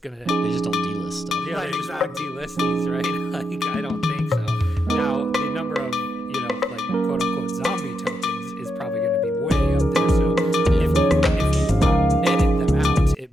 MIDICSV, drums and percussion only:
0, 0, Header, 1, 2, 480
1, 0, Start_track
1, 0, Tempo, 576923
1, 231, Time_signature, 4, 2, 24, 8
1, 10937, End_track
2, 0, Start_track
2, 0, Title_t, "Drums"
2, 239, Note_on_c, 9, 67, 74
2, 322, Note_off_c, 9, 67, 0
2, 610, Note_on_c, 9, 67, 81
2, 693, Note_off_c, 9, 67, 0
2, 1092, Note_on_c, 9, 67, 79
2, 1175, Note_off_c, 9, 67, 0
2, 1438, Note_on_c, 9, 67, 65
2, 1521, Note_off_c, 9, 67, 0
2, 1670, Note_on_c, 9, 77, 84
2, 1753, Note_off_c, 9, 77, 0
2, 1806, Note_on_c, 9, 67, 72
2, 1889, Note_off_c, 9, 67, 0
2, 2158, Note_on_c, 9, 67, 81
2, 2241, Note_off_c, 9, 67, 0
2, 2528, Note_on_c, 9, 67, 80
2, 2612, Note_off_c, 9, 67, 0
2, 3010, Note_on_c, 9, 67, 77
2, 3093, Note_off_c, 9, 67, 0
2, 3111, Note_on_c, 9, 48, 55
2, 3195, Note_off_c, 9, 48, 0
2, 3244, Note_on_c, 9, 48, 53
2, 3327, Note_off_c, 9, 48, 0
2, 3351, Note_on_c, 9, 47, 72
2, 3357, Note_on_c, 9, 67, 68
2, 3434, Note_off_c, 9, 47, 0
2, 3440, Note_off_c, 9, 67, 0
2, 3483, Note_on_c, 9, 47, 63
2, 3566, Note_off_c, 9, 47, 0
2, 3590, Note_on_c, 9, 77, 81
2, 3591, Note_on_c, 9, 45, 88
2, 3674, Note_off_c, 9, 45, 0
2, 3674, Note_off_c, 9, 77, 0
2, 3723, Note_on_c, 9, 45, 79
2, 3726, Note_on_c, 9, 67, 71
2, 3807, Note_off_c, 9, 45, 0
2, 3809, Note_off_c, 9, 67, 0
2, 3832, Note_on_c, 9, 43, 92
2, 3915, Note_off_c, 9, 43, 0
2, 3964, Note_on_c, 9, 43, 84
2, 4048, Note_off_c, 9, 43, 0
2, 4077, Note_on_c, 9, 67, 79
2, 4160, Note_off_c, 9, 67, 0
2, 4446, Note_on_c, 9, 37, 108
2, 4450, Note_on_c, 9, 67, 80
2, 4529, Note_off_c, 9, 37, 0
2, 4533, Note_off_c, 9, 67, 0
2, 4792, Note_on_c, 9, 37, 90
2, 4875, Note_off_c, 9, 37, 0
2, 4931, Note_on_c, 9, 67, 78
2, 5014, Note_off_c, 9, 67, 0
2, 5277, Note_on_c, 9, 67, 67
2, 5360, Note_off_c, 9, 67, 0
2, 5405, Note_on_c, 9, 37, 89
2, 5488, Note_off_c, 9, 37, 0
2, 5509, Note_on_c, 9, 77, 87
2, 5514, Note_on_c, 9, 37, 96
2, 5593, Note_off_c, 9, 77, 0
2, 5597, Note_off_c, 9, 37, 0
2, 5645, Note_on_c, 9, 67, 72
2, 5728, Note_off_c, 9, 67, 0
2, 5991, Note_on_c, 9, 82, 66
2, 5998, Note_on_c, 9, 67, 81
2, 6074, Note_off_c, 9, 82, 0
2, 6081, Note_off_c, 9, 67, 0
2, 6229, Note_on_c, 9, 82, 45
2, 6312, Note_off_c, 9, 82, 0
2, 6359, Note_on_c, 9, 82, 72
2, 6365, Note_on_c, 9, 37, 109
2, 6368, Note_on_c, 9, 67, 82
2, 6442, Note_off_c, 9, 82, 0
2, 6448, Note_off_c, 9, 37, 0
2, 6451, Note_off_c, 9, 67, 0
2, 6472, Note_on_c, 9, 82, 74
2, 6555, Note_off_c, 9, 82, 0
2, 6712, Note_on_c, 9, 37, 92
2, 6714, Note_on_c, 9, 82, 46
2, 6795, Note_off_c, 9, 37, 0
2, 6797, Note_off_c, 9, 82, 0
2, 6841, Note_on_c, 9, 82, 69
2, 6851, Note_on_c, 9, 67, 79
2, 6924, Note_off_c, 9, 82, 0
2, 6934, Note_off_c, 9, 67, 0
2, 7911, Note_on_c, 9, 82, 73
2, 7912, Note_on_c, 9, 36, 113
2, 7918, Note_on_c, 9, 67, 82
2, 7994, Note_off_c, 9, 82, 0
2, 7995, Note_off_c, 9, 36, 0
2, 8001, Note_off_c, 9, 67, 0
2, 8149, Note_on_c, 9, 82, 48
2, 8232, Note_off_c, 9, 82, 0
2, 8280, Note_on_c, 9, 82, 74
2, 8286, Note_on_c, 9, 37, 116
2, 8289, Note_on_c, 9, 67, 87
2, 8363, Note_off_c, 9, 82, 0
2, 8369, Note_off_c, 9, 37, 0
2, 8372, Note_off_c, 9, 67, 0
2, 8392, Note_on_c, 9, 36, 95
2, 8393, Note_on_c, 9, 82, 80
2, 8475, Note_off_c, 9, 36, 0
2, 8476, Note_off_c, 9, 82, 0
2, 8632, Note_on_c, 9, 37, 100
2, 8634, Note_on_c, 9, 82, 49
2, 8715, Note_off_c, 9, 37, 0
2, 8717, Note_off_c, 9, 82, 0
2, 8758, Note_on_c, 9, 82, 72
2, 8770, Note_on_c, 9, 67, 82
2, 8841, Note_off_c, 9, 82, 0
2, 8853, Note_off_c, 9, 67, 0
2, 8863, Note_on_c, 9, 82, 75
2, 8873, Note_on_c, 9, 36, 112
2, 8946, Note_off_c, 9, 82, 0
2, 8956, Note_off_c, 9, 36, 0
2, 9111, Note_on_c, 9, 82, 60
2, 9118, Note_on_c, 9, 67, 75
2, 9195, Note_off_c, 9, 82, 0
2, 9201, Note_off_c, 9, 67, 0
2, 9242, Note_on_c, 9, 37, 93
2, 9244, Note_on_c, 9, 82, 79
2, 9325, Note_off_c, 9, 37, 0
2, 9327, Note_off_c, 9, 82, 0
2, 9345, Note_on_c, 9, 82, 67
2, 9350, Note_on_c, 9, 77, 91
2, 9352, Note_on_c, 9, 36, 89
2, 9353, Note_on_c, 9, 37, 103
2, 9353, Note_on_c, 9, 39, 99
2, 9429, Note_off_c, 9, 82, 0
2, 9433, Note_off_c, 9, 77, 0
2, 9436, Note_off_c, 9, 36, 0
2, 9436, Note_off_c, 9, 37, 0
2, 9436, Note_off_c, 9, 39, 0
2, 9485, Note_on_c, 9, 67, 75
2, 9568, Note_off_c, 9, 67, 0
2, 9592, Note_on_c, 9, 46, 86
2, 9592, Note_on_c, 9, 82, 64
2, 9676, Note_off_c, 9, 46, 0
2, 9676, Note_off_c, 9, 82, 0
2, 9723, Note_on_c, 9, 82, 80
2, 9806, Note_off_c, 9, 82, 0
2, 9830, Note_on_c, 9, 82, 72
2, 9831, Note_on_c, 9, 36, 110
2, 9838, Note_on_c, 9, 67, 83
2, 9914, Note_off_c, 9, 82, 0
2, 9915, Note_off_c, 9, 36, 0
2, 9921, Note_off_c, 9, 67, 0
2, 10067, Note_on_c, 9, 82, 48
2, 10150, Note_off_c, 9, 82, 0
2, 10199, Note_on_c, 9, 82, 75
2, 10205, Note_on_c, 9, 37, 120
2, 10209, Note_on_c, 9, 67, 87
2, 10283, Note_off_c, 9, 82, 0
2, 10288, Note_off_c, 9, 37, 0
2, 10292, Note_off_c, 9, 67, 0
2, 10311, Note_on_c, 9, 36, 93
2, 10311, Note_on_c, 9, 82, 84
2, 10394, Note_off_c, 9, 36, 0
2, 10394, Note_off_c, 9, 82, 0
2, 10551, Note_on_c, 9, 82, 50
2, 10634, Note_off_c, 9, 82, 0
2, 10677, Note_on_c, 9, 82, 76
2, 10691, Note_on_c, 9, 67, 82
2, 10760, Note_off_c, 9, 82, 0
2, 10774, Note_off_c, 9, 67, 0
2, 10782, Note_on_c, 9, 82, 76
2, 10792, Note_on_c, 9, 36, 120
2, 10865, Note_off_c, 9, 82, 0
2, 10875, Note_off_c, 9, 36, 0
2, 10937, End_track
0, 0, End_of_file